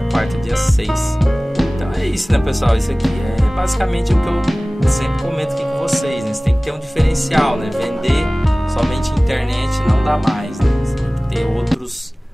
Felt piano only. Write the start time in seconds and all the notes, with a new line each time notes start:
Already playing: C#3 A#3 C4 G#4
1.20 C#3 A#3 C5
1.26 G#4
1.56 F#3 A3 E4
1.61 G#4
2.31 F3 G#3 D#4
2.36 G4
4.09 F3 G#3 D#4
4.14 F4
4.79 C3 A#3
4.83 C#3 G#4 C5
6.98 C#3 A#3 C4
7.04 A#4
7.33 F#3 G#3
7.37 E4 G#4
7.41 A3
8.07 F3 G#3 D#4
8.13 G4
9.85 F3 G#3 D#4
9.90 F#4
9.97 G4
10.59 C#3 A#3 C4
10.65 G#4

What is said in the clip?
quarta, dia 6. Então é isso, né, pessoal? Isso aqui é basicamente o que eu sempre comento aqui com vocês, né? Você tem que ter um diferencial, né? Vender somente internet não dá mais, né? Você tem que ter outros